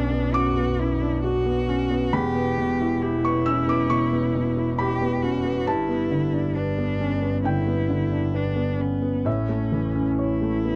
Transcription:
Already playing: B1 F#2 B3 C#4 D4 F#4 F#5
0.11 B3
0.34 F#2 F#4 D6
0.57 B3
0.79 F#2 E4
1.01 D4
1.23 F#4
1.46 B3
1.68 C#4
1.90 B3
2.12 E1 E2 G4 B5
2.35 B3
2.58 B2
2.80 E4
3.01 E4 G4
3.24 B3 C#6
3.46 C#4 E6
3.67 B3 D6
3.90 B2 C#6
4.12 B3
4.35 B2
4.57 E4
4.78 G4 B5
5.01 B3
5.22 C#4 F#4
5.45 B3
5.66 G1 G2 E4 A5
5.89 B3
6.11 D3
6.33 D4
6.55 D4 B4
6.78 B3
7.00 C#4
7.21 B3
7.44 D3 E4 G5
7.67 B3
7.89 D3
8.11 D4
8.34 D4 B4
8.56 B3
8.79 B3 C#4
9.02 B3
9.25 A1 A2 C#4 E5
9.49 A3
9.72 E3
9.95 C#4
10.19 E4 C#5
10.42 A3
10.65 B3

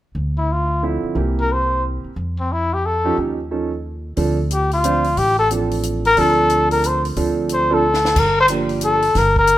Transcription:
0.15 D2
0.38 E4
0.52 F4
0.82 D3 F3 C4 E4
1.03 muted upright bass stroke
1.15 C2 E3 A#3 C4 G4
1.41 A#4
1.53 C5
2.04 muted upright bass stroke
2.16 F2
2.40 C4
2.52 E4
2.73 G4
2.86 A4
3.04 F3 C#4 D#4 G4
3.17 D#2 F3 C#4 D#4 G4
3.51 F3 C#4 D#4 A4
4.16 D2 F3 C4 D4 A4, kick, open hi-hat
4.51 G4, closed hi-hat
4.71 F4, open hi-hat
4.84 F3 C4 D4 C5, closed hi-hat
5.04 open hi-hat
5.17 A1 G4, kick, open hi-hat
5.39 A4
5.51 F3 C4 D4 A4, closed hi-hat
5.71 open hi-hat
5.83 closed hi-hat
6.05 A#4, open hi-hat
6.17 D2 F3 C4 D4 A4, kick, open hi-hat
6.50 closed hi-hat
6.71 A#4, open hi-hat
6.84 C5, closed hi-hat
7.05 open hi-hat
7.16 D2 F3 C4 D4 A4, kick, open hi-hat
7.49 closed hi-hat
7.53 C5
7.70 F3 C4 D4 A4
7.94 snare
8.05 snare
8.16 G1 A#4, kick, crash
8.40 C5
8.48 F3 A#3 D4 G4, closed hi-hat
8.69 open hi-hat
8.81 A4, closed hi-hat
9.02 open hi-hat
9.15 G1 A#4, kick, snare, open hi-hat
9.36 A#4, kick
9.47 closed hi-hat

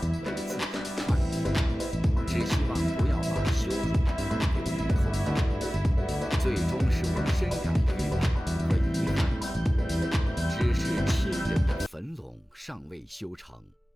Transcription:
Already playing: E4 E5
0.02 E2, closed hi-hat, tambourine
0.13 tambourine
0.26 G3 B3 D4 F#4, clap, closed hi-hat, tambourine
0.37 open hi-hat, tambourine
0.50 G3 B3 D4 F#4, open hi-hat, tambourine
0.61 clap, tambourine
0.73 G3 B3 D4 F#4, snare, closed hi-hat, tambourine
0.85 open hi-hat, tambourine
0.98 snare, closed hi-hat, tambourine
1.08 A1 G3 B3 C4 E4 E5, kick, closed hi-hat, tambourine, crash
1.22 tambourine
1.32 open hi-hat, tambourine
1.45 G1 G3 B3 C4 E4, closed hi-hat, tambourine
1.56 kick, clap, closed hi-hat, tambourine
1.69 A2, tambourine
1.80 G3 B3 C4 E4, muted fingered electric bass stroke, open hi-hat, tambourine
1.93 A1, closed hi-hat, tambourine
2.04 A2, kick, closed hi-hat, tambourine
2.16 G3 B3 C4 E4, tambourine
2.27 E2, open hi-hat, tambourine
2.40 G3 B3 C4 E4, muted fingered electric bass stroke, closed hi-hat, tambourine
2.51 A2, kick, clap, closed hi-hat, tambourine
2.64 G3 B3 C4 E4, tambourine
2.75 E2, open hi-hat, tambourine
2.88 closed hi-hat, tambourine
2.99 A1 G3 B3 C4 E4, kick, closed hi-hat, tambourine
3.12 tambourine
3.23 open hi-hat, tambourine
3.36 G1 G3 B3 C4 E4, closed hi-hat, tambourine
3.47 kick, clap, closed hi-hat, tambourine
3.60 A2, tambourine
3.70 G3 B3 C4 E4, muted fingered electric bass stroke, open hi-hat, tambourine
3.83 A1, closed hi-hat, tambourine
3.94 kick, closed hi-hat, tambourine
4.07 G3 B3 C4 E4, muted fingered electric bass stroke, clap, tambourine
4.18 G2, open hi-hat, tambourine
4.30 A2 G3 B3 C4 E4, closed hi-hat, tambourine
4.42 kick, clap, closed hi-hat, tambourine
4.54 G3 B3 C4 E4, tambourine
4.66 A1, open hi-hat, tambourine
4.79 A1, closed hi-hat, tambourine
4.89 G1 A3 B3 D4 F#4, kick, closed hi-hat, tambourine
5.03 tambourine
5.13 open hi-hat, tambourine
5.26 D2 A3 B3 D4 F#4, closed hi-hat, tambourine
5.37 kick, clap, closed hi-hat, tambourine
5.50 G2, tambourine
5.61 A3 B3 D4 F#4, muted fingered electric bass stroke, open hi-hat, tambourine
5.74 G1, closed hi-hat, tambourine
5.85 G2, kick, closed hi-hat, tambourine
5.97 A3 B3 D4 F#4, tambourine
6.09 D2, open hi-hat, tambourine
6.21 A3 B3 D4 F#4, muted fingered electric bass stroke, closed hi-hat, tambourine
6.32 G2, kick, clap, closed hi-hat, tambourine
6.45 G3 B3 D4 F#4, tambourine
6.56 E2, open hi-hat, tambourine
6.69 closed hi-hat, tambourine
6.79 E2 G3 B3 D4 F#4, kick, closed hi-hat, tambourine
6.93 tambourine
7.04 open hi-hat, tambourine
7.16 D2 G3 B3 D4 F#4, closed hi-hat, tambourine
7.28 kick, clap, closed hi-hat, tambourine
7.40 E1, tambourine
7.51 G3 B3 D4 F#4, muted fingered electric bass stroke, open hi-hat, tambourine
7.64 E2, closed hi-hat, tambourine
7.75 kick, closed hi-hat, tambourine
7.88 G3 B3 D4 F#4, muted fingered electric bass stroke, clap, tambourine
7.99 D2, open hi-hat, tambourine
8.12 E1 G3 B3 D4 F#4, closed hi-hat, tambourine
8.23 kick, clap, closed hi-hat, tambourine
8.35 G3 B3 D4 F#4, tambourine
8.47 E2, open hi-hat, tambourine
8.59 E2, closed hi-hat, tambourine
8.70 A1 G3 B3 C4 E4 G6, kick, closed hi-hat, tambourine
8.84 tambourine
8.94 open hi-hat, tambourine
9.07 G1 G3 B3 C4 E4, closed hi-hat, tambourine
9.18 kick, clap, closed hi-hat, tambourine
9.31 A2, tambourine
9.41 G3 B3 C4 E4, muted fingered electric bass stroke, open hi-hat, tambourine
9.55 A1, closed hi-hat, tambourine
9.66 A2, kick, closed hi-hat, tambourine
9.78 G3 B3 C4 E4, tambourine
9.89 E2, open hi-hat, tambourine
10.02 G3 B3 C4 E4, muted fingered electric bass stroke, closed hi-hat, tambourine
10.13 A2, kick, clap, closed hi-hat, tambourine
10.26 G3 B3 C4 E4, tambourine
10.37 E2, open hi-hat, tambourine
10.50 closed hi-hat, tambourine
10.61 A1 G3 B3 C4 E4, kick, closed hi-hat, tambourine
10.74 tambourine
10.85 open hi-hat, tambourine
10.97 G1 G3 B3 C4 E4, closed hi-hat, tambourine
11.09 kick, clap, closed hi-hat, tambourine
11.21 A2, tambourine
11.32 G3 B3 C4 E4, muted fingered electric bass stroke, open hi-hat, tambourine
11.45 A1, closed hi-hat, tambourine
11.56 kick, closed hi-hat, tambourine
11.69 G3 B3 C4 E4, muted fingered electric bass stroke, clap, tambourine
11.80 G2, open hi-hat, tambourine

